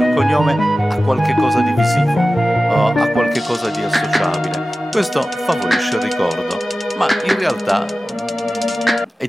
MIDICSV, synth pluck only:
0, 0, Header, 1, 2, 480
1, 0, Start_track
1, 0, Key_signature, -6, "minor"
1, 0, Tempo, 394737
1, 235, Time_signature, 4, 2, 24, 8
1, 11001, End_track
2, 0, Start_track
2, 0, Title_t, "Synth pluck"
2, 0, Program_c, 0, 84
2, 0, Note_on_c, 0, 47, 88
2, 0, Note_on_c, 0, 51, 85
2, 0, Note_on_c, 0, 59, 80
2, 0, Note_on_c, 0, 63, 95
2, 234, Note_off_c, 0, 47, 0
2, 234, Note_off_c, 0, 59, 0
2, 234, Note_off_c, 0, 63, 0
2, 235, Note_off_c, 0, 51, 0
2, 237, Note_on_c, 0, 44, 89
2, 473, Note_on_c, 0, 51, 76
2, 715, Note_on_c, 0, 56, 91
2, 942, Note_off_c, 0, 44, 0
2, 957, Note_on_c, 0, 44, 74
2, 1181, Note_off_c, 0, 44, 0
2, 1195, Note_on_c, 0, 44, 86
2, 1421, Note_off_c, 0, 51, 0
2, 1436, Note_on_c, 0, 51, 83
2, 1674, Note_on_c, 0, 63, 97
2, 1915, Note_off_c, 0, 56, 0
2, 1916, Note_on_c, 0, 59, 88
2, 2154, Note_on_c, 0, 46, 87
2, 2155, Note_off_c, 0, 44, 0
2, 2155, Note_off_c, 0, 51, 0
2, 2155, Note_off_c, 0, 59, 0
2, 2155, Note_off_c, 0, 63, 0
2, 2395, Note_on_c, 0, 50, 78
2, 2634, Note_on_c, 0, 53, 93
2, 2860, Note_off_c, 0, 46, 0
2, 2875, Note_on_c, 0, 46, 69
2, 3101, Note_off_c, 0, 46, 0
2, 3116, Note_on_c, 0, 46, 88
2, 3338, Note_off_c, 0, 50, 0
2, 3353, Note_on_c, 0, 50, 80
2, 3595, Note_on_c, 0, 62, 97
2, 3834, Note_off_c, 0, 53, 0
2, 3835, Note_on_c, 0, 58, 92
2, 4074, Note_off_c, 0, 50, 0
2, 4075, Note_off_c, 0, 46, 0
2, 4075, Note_off_c, 0, 58, 0
2, 4075, Note_off_c, 0, 62, 0
2, 11001, End_track
0, 0, End_of_file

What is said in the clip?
un cognome a qualche cosa di visivo, eh, a qualche cosa di associabile. Questo favorisce il ricordo, ma in realtà mh, mm, è